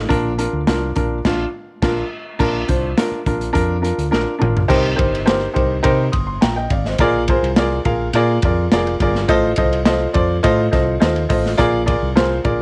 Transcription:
0.09 fingered electric bass A#1, upright piano D4 F4 A#4, kick, closed hi-hat
0.38 upright piano D4 F4 A#4, closed hi-hat
0.53 fingered electric bass D2
0.67 fingered electric bass C2, upright piano D4 F4 A#4, snare, closed hi-hat
0.95 fingered electric bass A#1, upright piano D4 F4 A#4, kick, closed hi-hat
1.25 fingered electric bass A#1, upright piano D4 F4, kick, snare, crash
1.82 fingered electric bass A#1, upright piano D4 F4 A#4, kick, snare, crash
2.39 fingered electric bass A#1, upright piano D4 F4 A#4, kick, crash
2.68 fingered electric bass C2, upright piano D4 F4 C5, kick, closed hi-hat
2.97 upright piano D4 F4 A#4, snare, closed hi-hat
3.11 muted fingered electric bass stroke
3.26 fingered electric bass A#1, upright piano D4 F4 A#4, kick, closed hi-hat
3.41 closed hi-hat
3.53 fingered electric bass F2, upright piano D4 F4 A#4, kick, closed hi-hat
3.82 upright piano D4 F4 A#4, closed hi-hat
3.98 fingered electric bass D2, closed hi-hat
4.11 fingered electric bass A#1, upright piano D4 F4 A#4, snare
4.39 fingered electric bass G#1, upright piano D4 F4 A#4, mid tom
4.55 fingered electric bass A#1, floor tom
4.68 fingered electric bass C2, upright piano D#4 G4 A#4 C5, kick, crash
4.96 fingered electric bass G1, upright piano D#4 G4 A#4 C5, kick, ride
5.15 ride
5.25 upright piano D#4 G4 A#4 C5, snare, ride
5.54 fingered electric bass C2, upright piano D#4 G4 A#4 C5, kick, ride
5.83 fingered electric bass C3, upright piano D#4 G4 A#4 C5, kick, ride
6.12 fingered electric bass G1, upright piano C6 D#6, kick, ride
6.27 upright piano C6
6.41 fingered electric bass A#1, upright piano G5 A#5, snare, ride
6.56 upright piano D#5 G5
6.70 fingered electric bass G#1, upright piano D5 F5, kick, ride
6.85 upright piano C5 D#5, snare
6.98 fingered electric bass A#1, upright piano F4 G#4 A#4 D5, kick, ride
7.28 upright piano F4 G#4 A#4 C5, kick, ride
7.42 fingered electric bass C2, ride
7.56 upright piano F4 G#4 A#4 D5, snare, ride
7.85 fingered electric bass A#1, upright piano F4 G#4 A#4 F5, kick, ride
8.13 fingered electric bass A#2, upright piano F4 G#4 A#4 D5, ride
8.42 fingered electric bass F2, upright piano F4 G#4 A#4 D5, kick, ride
8.71 fingered electric bass F1, upright piano F4 G#4 A#4 D5, snare, ride
8.87 ride
9.00 fingered electric bass G1, upright piano F4 G#4 A#4 D5, kick, ride
9.15 snare
9.28 fingered electric bass A1, upright piano F4 A4 C5 D#5, kick, ride
9.56 fingered electric bass C2, upright piano F4 A4 C5 D#5, kick, ride
9.73 ride
9.85 upright piano F4 A4 C5 D#5, snare, ride
10.13 fingered electric bass F2, upright piano F4 A4 C5 D5, kick, ride
10.43 fingered electric bass A2, upright piano F4 A4 C5 D#5, kick, ride
10.71 fingered electric bass C2, upright piano F4 A4 C5 D#5, kick, snare, ride
11.00 fingered electric bass D#2, upright piano F4 A4 C5 D#5, snare, ride
11.16 ride
11.29 fingered electric bass A1, upright piano F4 A4 C5 D#5, kick, open hi-hat, ride
11.46 snare
11.57 fingered electric bass A#1, upright piano F4 G#4 A#4 D5, kick, hi-hat pedal, ride
11.86 upright piano F4 G#4 A#4 D5, kick, ride
12.02 fingered electric bass C2
12.15 upright piano F4 G#4 A#4 C5, snare, ride
12.44 fingered electric bass A#1, upright piano F4 G#4 A#4 D5, kick, ride

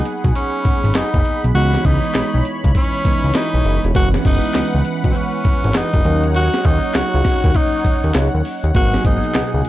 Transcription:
Already playing: tine electric piano F#3 A#3 B3 D#4, analog synth pad G#4 F#5 B5
0.05 closed hi-hat
0.24 analog synth bass B1, kick, closed hi-hat
0.35 tenor saxophone C#4, closed hi-hat
0.65 analog synth bass G#1, kick, closed hi-hat
0.84 analog synth bass G#1, closed hi-hat
0.95 analog synth bass F#1, tenor saxophone D#4, snare, clap, closed hi-hat
1.14 analog synth bass F#1, kick
1.25 closed hi-hat
1.44 analog synth bass B1, closed hi-hat
1.54 analog synth bass C#2, tine electric piano E3 G#3 B3 D#4, analog synth pad E3 C#5, tenor saxophone F#4, closed hi-hat
1.74 snare
1.85 analog synth bass C#2, tenor saxophone D#4, kick, closed hi-hat
2.04 closed hi-hat
2.15 analog synth bass B1, snare, clap, closed hi-hat
2.34 analog synth bass B1
2.45 closed hi-hat
2.64 analog synth bass C#2, kick, closed hi-hat
2.75 tenor saxophone C#4, kick, closed hi-hat
3.05 analog synth bass C#2, tine electric piano E3 G#3 B3 D#4, kick, closed hi-hat
3.24 analog synth bass C#2, closed hi-hat
3.35 tenor saxophone D#4, snare, clap, closed hi-hat
3.54 analog synth bass B1
3.65 analog synth bass F#1, closed hi-hat
3.84 analog synth bass E1, closed hi-hat
3.94 analog synth bass F#1, tine electric piano E3 G#3 B3 C#4, tenor saxophone F#4, analog synth pad B4 F#5, kick, closed hi-hat
4.14 snare
4.25 analog synth bass F#1, tenor saxophone D#4, kick, closed hi-hat
4.44 closed hi-hat
4.54 analog synth bass C#2, snare, clap, closed hi-hat
4.74 analog synth bass C#2
4.85 closed hi-hat
5.04 analog synth bass B1, kick, closed hi-hat
5.11 tenor saxophone C4, closed hi-hat
5.17 tenor saxophone C#4
5.45 analog synth bass G#1, kick, closed hi-hat
5.64 analog synth bass G#1, closed hi-hat
5.74 analog synth bass F#1, tenor saxophone D#4, snare, clap, closed hi-hat
5.94 analog synth bass F#1, kick
6.05 analog synth bass D#2, tine electric piano F#3 A#3 C#4 D#4, analog synth pad D#4 C#5 F#5, closed hi-hat
6.24 closed hi-hat
6.34 tenor saxophone F#4, closed hi-hat
6.54 snare
6.64 analog synth bass D#2, tenor saxophone D#4, kick, closed hi-hat
6.84 closed hi-hat
6.94 analog synth bass C#2, tenor saxophone F#4, snare, clap, closed hi-hat
7.14 analog synth bass C#2
7.25 kick, snare, open hi-hat
7.44 analog synth bass D#2, kick, closed hi-hat
7.54 tenor saxophone D#4, kick, closed hi-hat
7.85 analog synth bass D#2, kick, closed hi-hat
8.04 analog synth bass D#2, closed hi-hat
8.14 analog synth bass C#2, snare, clap, closed hi-hat
8.34 analog synth bass D#2
8.45 open hi-hat
8.64 analog synth bass D#2, closed hi-hat
8.74 analog synth bass G#1, analog synth pad B2 G#4, tine electric piano F#3 A#3 B3 D#4, tenor saxophone F#4, kick, closed hi-hat
8.94 snare
9.05 analog synth bass G#1, tenor saxophone D#4, kick, closed hi-hat
9.24 closed hi-hat
9.34 analog synth bass C#2, snare, clap, closed hi-hat
9.54 analog synth bass C#2
9.65 closed hi-hat

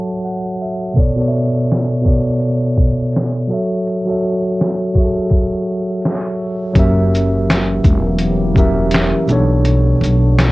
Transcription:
Already playing: tine electric piano F#3 F#4 A4 C#5 E5 F#5 A5
0.25 tine electric piano F#5
0.62 tine electric piano E5
0.94 tine electric piano B2 B3 A4, kick, closed hi-hat
0.98 tine electric piano C#5 D5
1.15 tine electric piano B2 B3 A4
1.20 tine electric piano C#5 D5
1.28 tine electric piano E5
1.37 closed hi-hat
1.72 finger snap, snare, closed hi-hat
2.02 tine electric piano B2 B3 A4
2.06 tine electric piano C#5 D5, kick, closed hi-hat
2.40 closed hi-hat
2.78 kick
3.13 snare, closed hi-hat
3.17 finger snap
3.48 tine electric piano F#3 F#4 A4
3.52 tine electric piano C#5 E5
3.87 closed hi-hat
4.05 tine electric piano F#3 F#4 A4
4.10 tine electric piano C#5 E5
4.61 finger snap, snare, closed hi-hat
4.94 tine electric piano F#3 F#4 G#4, kick, closed hi-hat
4.98 tine electric piano C#5 E5
5.03 tine electric piano A4
5.30 kick, closed hi-hat
6.02 snare, closed hi-hat
6.06 finger snap
6.74 upright bass F#1, ambient pad E3 F#3 A#3 G4, tine electric piano F#3 C#4 G4, kick, closed hi-hat
6.78 tine electric piano A#4 E5
7.15 closed hi-hat, shaker
7.50 finger snap, snare, closed hi-hat
7.84 upright bass E1, kick, closed hi-hat, shaker
8.18 closed hi-hat
8.54 tine electric piano F#3 C#4 G4, kick, shaker
8.58 tine electric piano A#4 E5
8.91 snare, closed hi-hat
8.95 finger snap
9.27 upright bass B1, tine electric piano B2 B3 D4, ambient pad B2 A3 B3 D4, shaker
9.31 tine electric piano A4 C#5
9.65 closed hi-hat
10.01 upright bass B1, closed hi-hat, shaker
10.39 finger snap, snare, closed hi-hat

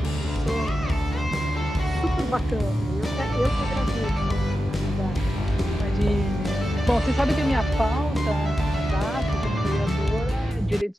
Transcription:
Already playing: overdriven electric guitar D3 A3 D4
0.03 fingered electric bass D2, crash
0.24 fingered electric bass D2
0.36 kick, snare
0.45 fingered electric bass D2, lead electric guitar C5, snare, open hi-hat
0.68 fingered electric bass D2, lead electric guitar E5, kick
0.90 fingered electric bass D2, lead electric guitar A4, kick, open hi-hat
1.13 lead electric guitar C5
1.31 fingered electric bass D2, snare, open hi-hat
1.52 overdriven electric guitar D3 A3 D4
1.57 lead electric guitar A4
1.75 fingered electric bass D2, kick, open hi-hat
1.80 lead electric guitar F#4
1.95 fingered electric bass D2
2.07 kick, snare
2.17 fingered electric bass B1, snare, open hi-hat
2.39 fingered electric bass D2, kick
2.50 kick
2.60 fingered electric bass A2, kick, open hi-hat
2.82 fingered electric bass D2
3.02 fingered electric bass D2, lead electric guitar D5, snare, open hi-hat
3.19 lead electric guitar A4
3.23 fingered electric bass A1
3.32 lead electric guitar D5
3.45 fingered electric bass G1, overdriven electric guitar G2 D3 G3, lead electric guitar D5, kick, crash
3.63 fingered electric bass G1, lead electric guitar A4
3.76 lead electric guitar D5, kick, snare
3.87 fingered electric bass G1, lead electric guitar D5, snare, open hi-hat
4.04 lead electric guitar A4
4.09 fingered electric bass G1, kick
4.16 lead electric guitar D5
4.30 fingered electric bass G1, lead electric guitar B4, kick, open hi-hat
4.72 fingered electric bass G1, snare, open hi-hat
5.15 fingered electric bass G1, overdriven electric guitar G2 D3 G3, kick, open hi-hat
5.37 fingered electric bass G1
5.48 kick, snare
5.58 fingered electric bass E1, snare, open hi-hat
5.80 fingered electric bass G1, kick
6.01 fingered electric bass D2, kick, open hi-hat
6.24 fingered electric bass G1
6.44 fingered electric bass G1, lead electric guitar D5, snare, open hi-hat
6.61 lead electric guitar A4
6.67 fingered electric bass D2
6.77 lead electric guitar D5
6.86 fingered electric bass D2, overdriven electric guitar D3 A3 D4, lead electric guitar D5, kick, crash
7.04 lead electric guitar A4
7.09 fingered electric bass D2
7.17 lead electric guitar D5, kick, snare
7.30 fingered electric bass D2, lead electric guitar D5, snare, open hi-hat
7.46 lead electric guitar A4
7.51 fingered electric bass D2, kick
7.60 lead electric guitar D5
7.72 fingered electric bass D2, lead electric guitar A4, kick, open hi-hat
8.15 fingered electric bass D2, lead electric guitar C6, snare, open hi-hat
8.31 lead electric guitar A5
8.45 lead electric guitar E5
8.57 fingered electric bass D2, overdriven electric guitar D3 A3 D4, lead electric guitar A5, kick, open hi-hat
8.74 lead electric guitar E5
8.79 fingered electric bass D2
8.89 lead electric guitar D#5, kick
9.00 fingered electric bass B1, lead electric guitar D5, snare, open hi-hat
9.15 lead electric guitar E5
9.22 fingered electric bass D2, kick
9.29 lead electric guitar D5, kick
9.43 fingered electric bass A2, lead electric guitar C5, kick, high tom
9.57 lead electric guitar D5
9.64 fingered electric bass D2, snare
9.72 lead electric guitar C5, mid tom
9.87 fingered electric bass D2, lead electric guitar A4, snare
10.01 lead electric guitar A4
10.07 fingered electric bass G#1, kick
10.18 floor tom
10.29 fingered electric bass A1, overdriven electric guitar A2 E3 A3, kick, closed hi-hat
10.50 fingered electric bass A1, overdriven electric guitar A2 E3, closed hi-hat
10.71 fingered electric bass D2, overdriven electric guitar D3 A3 D4, snare, closed hi-hat

